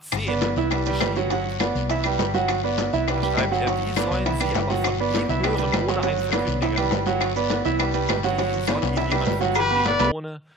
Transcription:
0.12 G1, high bongo, high conga, high timbale, long guiro, claves, maracas
0.27 B3 B4 D5, high bongo, high conga, maracas
0.41 high bongo, high conga, high timbale, low timbale, short guiro, maracas
0.56 C2 E3 E4 E5, high bongo, high conga, short guiro, maracas
0.70 G3 G4 B4, high bongo, high conga, high timbale, long guiro, claves, maracas
0.86 G3 G4 B4, high bongo, high conga, high timbale, maracas
1.00 G1, high bongo, low bongo, high conga, high timbale, low timbale, short guiro, claves, maracas
1.16 F#3 F#4 F#5, short guiro, maracas
1.30 F#3 F#4 F#5, high bongo, high conga, high timbale, long guiro, maracas
1.46 high bongo, high conga
1.60 B3 B4 D5, high bongo, high conga, high timbale, low timbale, short guiro, claves, maracas
1.75 C2, high conga, short guiro, maracas
1.90 E3 E4 E5, high bongo, high conga, high timbale, long guiro, maracas
2.04 G3 G4 B4, high bongo, high conga, high timbale, claves, maracas
2.19 G1, high bongo, low bongo, high conga, low timbale, short guiro, maracas
2.34 F#3 F#4 F#5, high bongo, high conga, short guiro, maracas
2.48 high bongo, high conga, high timbale, long guiro, claves, maracas
2.64 B3 B4 D5, high bongo, high conga
2.78 high bongo, high conga, high timbale, low timbale, short guiro, maracas
2.93 C2 E3 E4 E5, high bongo, high conga, short guiro, maracas
3.08 G3 G4 B4, high bongo, high conga, high timbale, long guiro, claves, maracas
3.23 G3 G4 B4, high bongo, high conga, high timbale
3.37 G1, high bongo, low bongo, high conga, high timbale, low timbale, short guiro, claves, maracas
3.52 F#3 F#4 F#5, short guiro, maracas
3.67 F#3 F#4 F#5, high bongo, high conga, high timbale, long guiro, maracas
3.82 high bongo, high conga
3.96 B3 B4 D5, high bongo, high conga, high timbale, low timbale, short guiro, claves, maracas
4.11 C2, high conga, short guiro, maracas
4.25 E3 E4 E5, high bongo, high conga, high timbale, long guiro, maracas
4.40 G3 G4 B4, high bongo, high conga, high timbale, claves, maracas
4.55 G1, high bongo, low bongo, high conga, low timbale, short guiro, maracas
4.70 F#3 F#4 F#5, high bongo, high conga, short guiro, maracas
4.84 high bongo, high conga, high timbale, long guiro, claves, maracas
5.00 B3 B4 D5, high bongo, high conga
5.14 high bongo, high conga, high timbale, low timbale, short guiro, maracas
5.29 C2 E3 E4 E5, high bongo, high conga, short guiro, maracas
5.43 G3 G4 B4, high bongo, high conga, high timbale, long guiro, claves, maracas
5.58 G3 G4 B4, high bongo, high conga, high timbale, maracas
5.72 G1, high bongo, low bongo, high conga, high timbale, low timbale, short guiro, claves, maracas
5.88 F#3 F#4 F#5, short guiro, maracas
6.02 F#3 F#4 F#5, high bongo, high conga, high timbale, long guiro, maracas
6.18 high bongo, high conga, maracas
6.32 B3 B4 D5, high bongo, high conga, high timbale, low timbale, short guiro, claves, maracas
6.47 C2, high conga, short guiro, maracas
6.62 E3 E4 E5, high bongo, high conga, high timbale, long guiro, maracas
6.76 G3 G4 B4, high bongo, high conga, high timbale, claves, maracas
6.91 G1, high bongo, low bongo, high conga, low timbale, short guiro, maracas
7.06 F#3 F#4 F#5, high bongo, high conga, short guiro, maracas
7.20 high bongo, high conga, high timbale, long guiro, claves, maracas
7.36 B3 B4 D5, high bongo, high conga, maracas
7.50 high bongo, high conga, high timbale, low timbale, short guiro, maracas
7.65 C2 E3 E4 E5, high bongo, high conga, short guiro, maracas
7.79 G3 G4 B4, high bongo, high conga, high timbale, long guiro, claves, maracas
7.94 G3 G4 B4, high bongo, high conga, high timbale, maracas
8.08 G1, high bongo, low bongo, high conga, high timbale, low timbale, short guiro, claves, maracas
8.23 F#3 F#4 F#5, short guiro, maracas
8.38 F#3 F#4 F#5, high bongo, high conga, high timbale, long guiro, maracas
8.52 high bongo, high conga, maracas
8.67 B3 B4 D5, high bongo, high conga, high timbale, low timbale, short guiro, claves, maracas
8.82 C2, high bongo, high conga, short guiro, maracas
8.96 E3 E4 E5, high bongo, high conga, high timbale, long guiro, maracas
9.11 G3 G4 B4, high bongo, high conga, high timbale, claves, maracas
9.25 G1, low bongo, high conga, low timbale, short guiro, maracas
9.40 F#3 F#4 F#5, low bongo, high conga, short guiro, maracas
9.55 G4 B4, cowbell, high conga, low agogo, long guiro, claves, maracas
9.69 B3 B4 B5, high conga, maracas
9.84 B4 D5, cowbell, high conga, low agogo, short guiro, maracas
9.99 C2 B3 B4 B5, cowbell, high conga, low agogo, short guiro, maracas

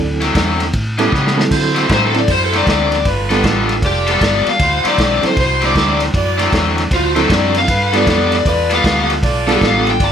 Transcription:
Already playing: D2 F#3 C4 D4 E4 A4
0.21 D3 F#3 C4 E4, snare, ride
0.34 E2 D3 F#3 C4 E4, kick, snare, ride
0.60 snare, ride
0.73 A2, kick, ride
0.98 A2 G3 B3 C#4 E4 A4, snare, ride
1.12 A2 C#3 G3 B3 C#4, kick, snare
1.27 snare
1.37 F#3 C4 D4 E4 A4, snare
1.50 D3 E4 F#4 C5, kick, snare, crash
1.75 D3 F#3 C4 E4, snare, ride
1.89 A2 D3 F#3 C4 E4, kick, snare, ride
1.94 C5
2.06 A4
2.14 F#3 C4 D4 E4 A4, snare, ride
2.19 D5
2.28 F#2 E4 F#4 C5, kick, snare, ride
2.32 C5
2.45 A4
2.53 D3 F#3 C4 E4, snare, ride
2.57 D5
2.66 D2 D3 F#3 C4 E4, kick, snare, ride
2.71 D5
2.92 snare, ride
3.05 G1 F4 A4 B4, kick, snare, ride
3.29 G3 B3 D4 F4 A4, snare, ride
3.43 A1 G3 B3 F4 A4, kick, snare, ride
3.69 snare, ride
3.81 F1 F4 A4 D5, kick, snare, ride
3.86 G4
4.07 G3 B3 F4 A4, snare, ride
4.21 G1 G3 B3 F4 A4 D5, kick, snare, ride
4.46 F5, muted fingered electric bass stroke, snare, ride
4.59 D2 E4 F#4 C5, kick, snare, ride
4.84 D3 F#3 C4 E4 D5, muted fingered electric bass stroke, snare, ride
4.98 B1 D3 F#3 C4 E4, kick, snare, ride
5.02 D5
5.23 F#3 C4 D4 E4 A4 C5, muted fingered electric bass stroke, snare, ride
5.36 C2 E4 F#4 C5, kick, snare, ride
5.61 D3 F#3 C4 E4, snare, ride
5.65 D5
5.74 D2 D3 F#3 C4 E4, kick, snare, ride
6.00 snare, ride
6.13 F#2 E4 F#4 D5, kick, snare, ride
6.38 D3 F#3 C4 E4, snare, ride
6.51 E2 D3 F#3 C4 E4, kick, snare, ride
6.78 snare, ride
6.90 D2 E4 F4 F#4 C5, kick, snare, ride
7.15 D3 F#3 C4 D4 E4 A4, snare, ride
7.29 F#2 D3 F#3 C4 E4, kick, snare, ride
7.33 D5
7.55 F5, snare, ride
7.67 G2 F4 A4 B4, kick, snare, ride
7.92 G3 B3 D4 F4 A4, snare, ride
7.97 D5
8.06 F2 G3 B3 F4 A4 D5, kick, snare, ride
8.32 D5, snare, ride
8.45 E2 F4 A4 B4 D5, kick, snare, ride
8.70 G3 B3 F4 A4, snare, ride
8.75 F5
8.83 D2 G3 B3 F4 A4, kick, snare, ride
9.10 snare, ride
9.22 B1 F4 A4 D5, kick, snare, ride
9.47 G3 B3 D4 F4 A4, snare, ride
9.61 A1 G3 B3 F4 A4 F5, kick, snare, ride
9.87 G5, snare, ride
9.99 G1 F4 A4 D5, kick, snare, ride
10.04 A5

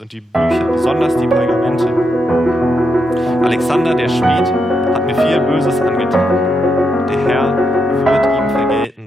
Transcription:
0.34 E2 E5
0.50 E4 F#4
0.67 B3
0.84 E4 F#4
1.00 E4 F#4
1.15 B2
1.31 B3 C#5
1.48 E4 F#4
1.65 B2
1.80 E4 F#4
1.97 E4 F#4
2.13 B3
2.28 E2 B4
2.46 E4 F#4
2.61 B2
2.77 E4 F#4
2.94 E4 F#4
3.09 B3
3.26 B2
3.41 E4 F#4
3.58 B3
3.74 E4 F#4
3.90 E4 F#4
4.06 B2
4.22 F#2 F#5
4.38 C#4 F#4
4.54 A#3
4.70 C#4 F#4
4.86 C#4 F#4
5.02 C#3
5.18 A#3 D#5
5.33 C#4 F#4
5.49 C#3
5.65 C#4 F#4
5.81 C#4 F#4
5.97 A#3
6.13 F#2 C#5
6.30 C#4 F#4
6.45 C#3
6.63 C#4 F#4
6.77 C#4 F#4
6.93 A#3
7.08 C#3
7.25 C#4 F#4
7.41 A#3
7.57 C#4 F#4
7.74 C#4 F#4
7.89 C#3
8.06 C#2 E5
8.23 C#4 G#4
8.38 G#3
8.54 C#4 G#4
8.69 C#4 G#4

